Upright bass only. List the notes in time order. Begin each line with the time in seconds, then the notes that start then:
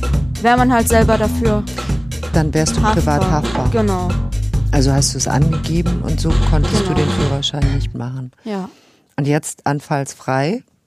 Already playing: B1
0.13 E2
0.79 E2
0.91 E2
1.24 E2
1.45 B1
1.89 D#2
2.56 D#2
2.67 D#2
3.00 D#2
3.21 A#1
3.65 G#1
3.99 F#1
4.32 G#1
4.54 G#1
4.87 D#2
5.20 C#2
5.42 F#1
5.76 A#1
6.08 F#1
6.30 F#1
6.63 F#2
6.96 F#2
7.18 G#1
7.62 G#1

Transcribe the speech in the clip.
wäre man halt selber dafür Dann wärst du haftbar. privat haftbar. Genau. Also hast du es angegeben und so konntest du Genau. den Führerschein nicht machen. Ja. Und jetzt anfallsfrei